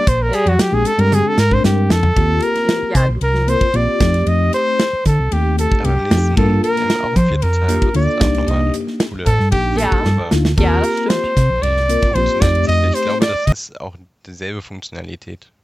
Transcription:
0.07 fingered electric bass A#1, trumpet C5, kick, hi-hat pedal, ride
0.22 trumpet A#4
0.33 trumpet G#4, hi-hat pedal, ride
0.46 fingered electric bass F2, trumpet F#4, ride
0.59 trumpet G4, muted fingered electric bass stroke, snare, hi-hat pedal, ride
0.71 fingered electric bass A#1, tine electric piano G#3 C4 D4 G4, trumpet G#4
0.85 trumpet A4, hi-hat pedal, ride
0.97 fingered electric bass G2, tine electric piano G#3 C4 D4 G4, trumpet A#4, ride
1.12 trumpet G#4, hi-hat pedal, high tom
1.28 trumpet A4
1.38 fingered electric bass G#2, trumpet A#4, snare, hi-hat pedal
1.50 tine electric piano G#3 C4 D4 A#4, trumpet C5, kick
1.64 fingered electric bass G2, trumpet G4, snare, hi-hat pedal
1.90 fingered electric bass F2, trumpet A4, snare, hi-hat pedal
2.03 floor tom
2.16 fingered electric bass D#2, tine electric piano A#3 C4 F4 G4, kick, ride
2.42 trumpet A#4, hi-hat pedal, ride
2.55 snare, ride
2.69 snare, ride
2.83 muted fingered electric bass stroke
2.95 fingered electric bass C3, trumpet C5, kick, hi-hat pedal, ride
3.09 fingered electric bass A#1
3.21 fingered electric bass C2, trumpet A#4, ride
3.35 snare
3.47 tine electric piano A#3 C4 F4 A#4, trumpet C5, hi-hat pedal, ride
3.61 muted fingered electric bass stroke, kick, ride
3.73 fingered electric bass A#1, tine electric piano A#3 C4 F4 G4, trumpet D5, ride
3.87 muted fingered electric bass stroke
4.00 fingered electric bass F2, tine electric piano A3 C4 D#4 G4, kick, snare, hi-hat pedal, ride
4.14 snare, ride
4.27 fingered electric bass F2, trumpet D#5, ride
4.53 trumpet C5, hi-hat pedal, ride
4.79 snare, ride
4.93 muted fingered electric bass stroke
5.05 fingered electric bass D3, trumpet A4, kick, snare, hi-hat pedal, ride
5.19 fingered electric bass C2
5.31 fingered electric bass D#2, tine electric piano A3 C4 D#4 G4, trumpet G4, ride
5.58 trumpet A4, hi-hat pedal, ride
5.72 muted fingered electric bass stroke, kick
5.85 fingered electric bass C2, trumpet G4, ride
6.10 fingered electric bass F2, tine electric piano A3 C4 D#4 A4, snare, hi-hat pedal, ride
6.36 fingered electric bass G2, tine electric piano A#3 D4 F4 A#4, trumpet A4, kick, ride
6.64 trumpet A#4, hi-hat pedal, ride
6.77 snare, ride
6.90 snare, ride
7.04 muted fingered electric bass stroke
7.16 fingered electric bass F3, trumpet C5, kick, hi-hat pedal, ride
7.30 fingered electric bass D2
7.36 trumpet C5
7.42 fingered electric bass F2, trumpet A#4, ride
7.68 tine electric piano A#3 D4 F4 G4, hi-hat pedal, ride
7.82 muted fingered electric bass stroke, kick, ride
7.94 fingered electric bass D2, tine electric piano A#3 D4 F4 A4, trumpet D5, ride
8.19 fingered electric bass C2, tine electric piano A#3 D4 D#4 G4, kick, snare, hi-hat pedal, ride
8.35 snare, ride
8.47 fingered electric bass C2, trumpet D#5, ride
8.74 hi-hat pedal, ride
8.87 snare
9.00 snare, ride
9.14 muted fingered electric bass stroke
9.26 fingered electric bass A2, trumpet A4, kick, hi-hat pedal, ride
9.39 fingered electric bass G2, snare
9.51 fingered electric bass A#1, tine electric piano A#3 D4 D#4 G4, trumpet G4, kick, ride
9.77 trumpet A4, hi-hat pedal, ride
9.92 muted fingered electric bass stroke, kick
10.05 fingered electric bass G2, snare
10.19 muted fingered electric bass stroke
10.31 fingered electric bass D2, tine electric piano A#3 D4 D#4 F4, snare, hi-hat pedal
10.45 snare
10.57 fingered electric bass D#2, tine electric piano A#3 C4 F4 G4, trumpet A#4, kick, crash, ride
10.83 hi-hat pedal, ride
10.97 ride
11.09 trumpet C5, snare, ride
11.24 muted fingered electric bass stroke
11.37 fingered electric bass C3, kick, snare, hi-hat pedal, ride
11.49 fingered electric bass A#1
11.62 fingered electric bass C2, trumpet D5, ride
11.77 snare
11.88 tine electric piano A#3 C4 F4 A#4, hi-hat pedal, ride
12.02 muted fingered electric bass stroke, kick, ride
12.14 fingered electric bass A#1, tine electric piano A#3 C4 F4 G4, trumpet C5, ride
12.28 muted fingered electric bass stroke
12.41 fingered electric bass F2, tine electric piano A3 C4 D#4 G4, trumpet D5, kick, snare, hi-hat pedal, ride
12.55 ride
12.67 fingered electric bass F2, trumpet D#5, ride
12.94 trumpet C5, hi-hat pedal, ride
13.09 snare
13.21 trumpet D5, snare, ride
13.34 muted fingered electric bass stroke
13.46 fingered electric bass D3, trumpet D#5, kick, snare, hi-hat pedal, ride

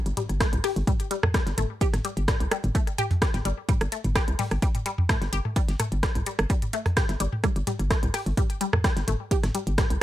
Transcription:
Already playing: impact
0.06 fm bass G1, closed hi-hat
0.17 synth arpeggio sound G3, closed hi-hat, high tom
0.29 fm bass G1, closed hi-hat
0.40 synth arpeggio sound A3, kick, cross-stick, snare, closed hi-hat
0.53 fm bass C2, closed hi-hat, high tom
0.64 synth arpeggio sound G4, cross-stick, closed hi-hat, open hi-hat
0.76 fm bass G1, closed hi-hat
0.87 synth arpeggio sound G3, kick, closed hi-hat, high tom
1.00 closed hi-hat
1.11 synth arpeggio sound G3, closed hi-hat
1.23 cross-stick, mid tom, high tom
1.34 synth arpeggio sound G3, kick, cross-stick, snare, closed hi-hat
1.47 fm bass G1, snare, closed hi-hat
1.58 fm bass G1, synth arpeggio sound A3, closed hi-hat, high tom
1.81 synth arpeggio sound G4, kick, closed hi-hat
1.93 fm bass G1, cross-stick, snare, closed hi-hat, high tom
2.05 synth arpeggio sound G3, closed hi-hat
2.17 fm bass G1, closed hi-hat
2.28 synth arpeggio sound G3, kick, cross-stick, snare, closed hi-hat, high tom
2.40 fm bass C2, closed hi-hat
2.51 synth arpeggio sound G3, cross-stick, closed hi-hat
2.64 fm bass G1, closed hi-hat, high tom
2.75 synth arpeggio sound A3, kick, closed hi-hat
2.87 closed hi-hat
2.98 synth arpeggio sound G4, closed hi-hat, high tom
3.11 closed hi-hat, mid tom
3.22 synth arpeggio sound G3, kick, cross-stick, snare, closed hi-hat
3.34 fm bass G1, snare, closed hi-hat, high tom
3.45 fm bass G1, synth arpeggio sound G3, closed hi-hat
3.69 synth arpeggio sound G3, kick, closed hi-hat, high tom
3.81 fm bass G1, cross-stick, closed hi-hat
3.92 synth arpeggio sound A3, closed hi-hat
4.04 fm bass G1, closed hi-hat, high tom
4.16 synth arpeggio sound G4, kick, cross-stick, snare, closed hi-hat
4.28 fm bass C2, closed hi-hat
4.39 synth arpeggio sound G3, closed hi-hat, open hi-hat, high tom
4.51 fm bass G1, cross-stick, closed hi-hat
4.62 synth arpeggio sound G3, kick, closed hi-hat
4.75 closed hi-hat, high tom
4.86 synth arpeggio sound G3, closed hi-hat
4.98 mid tom
5.09 synth arpeggio sound A3, kick, cross-stick, snare, closed hi-hat, high tom
5.22 fm bass G1, snare, closed hi-hat
5.33 fm bass G1, synth arpeggio sound G4, closed hi-hat
5.45 high tom
5.56 synth arpeggio sound G3, kick, closed hi-hat
5.68 fm bass G1, snare, closed hi-hat
5.80 synth arpeggio sound A3, cross-stick, closed hi-hat, high tom
5.92 fm bass G1, closed hi-hat
6.03 synth arpeggio sound G3, kick, cross-stick, snare, closed hi-hat
6.15 fm bass C2, closed hi-hat, high tom
6.26 synth arpeggio sound G3, closed hi-hat
6.39 fm bass G1, cross-stick, closed hi-hat
6.50 synth arpeggio sound G3, kick, closed hi-hat
6.62 closed hi-hat, high tom
6.73 synth arpeggio sound A3, closed hi-hat
6.86 cross-stick, closed hi-hat, mid tom
6.97 synth arpeggio sound G4, kick, cross-stick, snare, closed hi-hat, high tom
7.09 fm bass G1, snare, closed hi-hat
7.20 fm bass G1, synth arpeggio sound G3, closed hi-hat
7.33 high tom
7.44 synth arpeggio sound G3, kick, cross-stick, closed hi-hat
7.56 fm bass G1, closed hi-hat
7.67 synth arpeggio sound G3, closed hi-hat, high tom
7.79 fm bass G1, closed hi-hat
7.91 synth arpeggio sound A3, kick, cross-stick, snare, closed hi-hat
8.03 fm bass C2, closed hi-hat, high tom
8.14 synth arpeggio sound G4, cross-stick, closed hi-hat, open hi-hat
8.26 fm bass G1, closed hi-hat
8.37 synth arpeggio sound G3, kick, closed hi-hat, high tom
8.50 closed hi-hat
8.61 synth arpeggio sound G3, closed hi-hat
8.73 cross-stick, mid tom, high tom
8.84 synth arpeggio sound G3, kick, cross-stick, snare, closed hi-hat
8.97 fm bass G1, snare, closed hi-hat
9.08 fm bass G1, synth arpeggio sound A3, closed hi-hat, high tom
9.31 synth arpeggio sound G4, kick, closed hi-hat
9.43 fm bass G1, cross-stick, snare, closed hi-hat, high tom
9.55 synth arpeggio sound G3, closed hi-hat
9.67 fm bass G1, closed hi-hat
9.78 synth arpeggio sound G3, kick, cross-stick, snare, closed hi-hat, high tom
9.90 fm bass C2, closed hi-hat

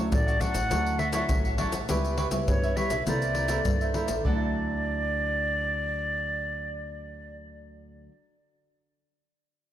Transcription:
Already playing: nylon-string guitar F#3 C#4 E4, cavaquinho A4 C#5 F#5
0.12 upright bass A1, nylon-string guitar A2, flute D5, pandeiro, maracas, surdo
0.27 cavaquinho A4 C#5 F#5, pandeiro, maracas
0.39 nylon-string guitar F#3 C#4 E4, cavaquinho D4 A4 C#5 F#5, flute F#5, pandeiro, maracas, surdo
0.54 upright bass A1, cavaquinho A4 C#5 F#5, pandeiro, maracas
0.70 upright bass D2, nylon-string guitar D3 F#3 C#4 E4, cavaquinho D4 A4 C#5 F#5, pandeiro, maracas, surdo
0.86 pandeiro, maracas
0.99 cavaquinho D4 A4 C#5 F#5, flute E5, pandeiro
1.13 nylon-string guitar F#3 C#4 E4, cavaquinho D4 A4 C#5 F#5, flute E5, pandeiro, maracas
1.29 upright bass A1, nylon-string guitar A2, pandeiro, maracas, surdo
1.45 cavaquinho A4 C#5 F#5, pandeiro, maracas
1.58 nylon-string guitar F#3 C#4 E4, cavaquinho D4 A4 C#5 F#5, pandeiro
1.72 upright bass A1, cavaquinho A4 F#5, pandeiro, maracas
1.88 upright bass C#2, nylon-string guitar C#3 G3 B3 E4, cavaquinho G4 B4 C#5 E5, pandeiro, maracas, surdo
2.04 pandeiro, maracas
2.17 cavaquinho G4 B4 C#5 E5, pandeiro
2.31 upright bass C#2, nylon-string guitar G3 B3 E4, cavaquinho B4 C#5 E5, pandeiro, maracas
2.48 upright bass G2, nylon-string guitar C#3, flute C#5, pandeiro, maracas, surdo
2.63 cavaquinho B4 C#5 E5, pandeiro, maracas
2.76 nylon-string guitar G3 B3 E4, cavaquinho G4 B4 C#5 E5, flute E5, pandeiro
2.90 upright bass B1, cavaquinho B4 C#5 E5, pandeiro, maracas
3.07 upright bass C2, nylon-string guitar C3 A#3 E4 A4, cavaquinho E4 A#4 C5 E5, flute D5, pandeiro, maracas, surdo
3.22 pandeiro, maracas
3.35 cavaquinho E4 A#4 C5 E5, pandeiro
3.48 nylon-string guitar A#3 E4 A4, cavaquinho E4 A#4 C5 E5, pandeiro, maracas
3.65 nylon-string guitar G2, upright bass G2, pandeiro, maracas, surdo
3.81 cavaquinho A#4 C5 E5, pandeiro, maracas
3.94 nylon-string guitar A#3 E4 A4, cavaquinho E4 A#4 C5 E5, pandeiro
4.08 upright bass A1, cavaquinho A#4 E5, pandeiro, maracas
4.20 nylon-string guitar D3
4.25 upright bass D2, nylon-string guitar F#3, cavaquinho D4 A4 F#5, flute D5, surdo
4.35 nylon-string guitar E4

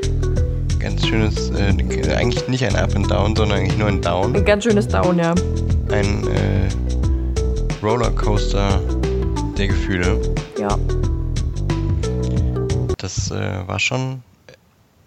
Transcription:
0.03 analog synth bass E1, closed hi-hat, shaker
0.23 synth pluck F#4, shaker
0.36 synth pluck B4, kick, shaker
0.70 kick, closed hi-hat, shaker
0.89 analog synth bass G1, shaker
1.03 synth pluck E4, snare, shaker
1.23 kick
1.36 analog synth bass B1, synth pluck A4, closed hi-hat, shaker
1.56 shaker
1.70 kick, shaker
1.90 synth pluck G4
2.03 analog synth bass B1, closed hi-hat, mid tom, shaker
2.22 analog synth bass E1, synth pluck F#4, shaker
2.37 synth pluck B4, snare, shaker
2.56 shaker
2.70 analog synth bass E1, closed hi-hat, shaker
2.90 shaker
3.03 synth pluck E4, shaker
3.36 analog synth bass B1, synth pluck A4, kick, closed hi-hat, mid tom, shaker
3.56 shaker
3.70 snare, shaker
3.89 analog synth bass A1, synth pluck G4, kick
4.03 closed hi-hat, shaker
4.22 analog synth bass E1, synth pluck F#4, shaker
4.37 analog synth bass E1, synth pluck B4, kick, shaker
4.69 analog synth bass B1, closed hi-hat, shaker
4.89 analog synth bass E1, shaker
5.03 synth pluck E4, snare, shaker
5.23 shaker
5.36 analog synth bass E1, synth pluck A4, closed hi-hat, shaker
5.56 shaker
5.70 kick, shaker
5.90 synth pluck G4
6.03 kick, closed hi-hat, shaker
6.22 analog synth bass G1, synth pluck F#4, shaker
6.37 synth pluck B4, snare, shaker
6.56 kick
6.70 analog synth bass B1, closed hi-hat, shaker
6.90 shaker
7.03 synth pluck E4, kick, shaker
7.36 analog synth bass B1, synth pluck A4, closed hi-hat, mid tom, shaker
7.56 analog synth bass E1, shaker
7.70 snare, shaker
7.89 synth pluck G4, shaker
8.03 analog synth bass E1, closed hi-hat, shaker
8.23 synth pluck F#4, shaker
8.37 synth pluck B4, shaker
8.70 analog synth bass B1, synth pluck A4, kick, closed hi-hat, mid tom, shaker
8.89 synth pluck E4, shaker
9.03 synth pluck G4, snare, shaker
9.22 analog synth bass A1, synth pluck E4, kick
9.36 synth pluck D4, closed hi-hat, shaker
9.56 analog synth bass E1, shaker
9.70 analog synth bass E1, synth pluck E4, kick, shaker
10.03 analog synth bass B1, synth pluck A4, closed hi-hat, shaker
10.22 analog synth bass E1, shaker
10.37 snare, shaker
10.56 synth pluck G4, shaker
10.70 analog synth bass E1, closed hi-hat, shaker
10.89 synth pluck F#4, shaker
11.03 synth pluck E4, kick, shaker
11.37 kick, closed hi-hat, shaker
11.56 analog synth bass G1, shaker
11.70 synth pluck E4, snare, shaker
11.89 kick
12.03 analog synth bass B1, synth pluck A4, closed hi-hat, shaker
12.23 shaker
12.37 kick, shaker
12.56 synth pluck G4
12.70 analog synth bass B1, closed hi-hat, mid tom, shaker
12.89 analog synth bass E1, synth pluck F#4, shaker

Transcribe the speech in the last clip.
Ganz schönes, äh, eigentlich nicht ein Up and Down, sondern eigentlich nur ein Down. Ein ganz schönes Down, ja. Ein äh, Rollercoaster der Gefühle. Ja. Das äh, war schon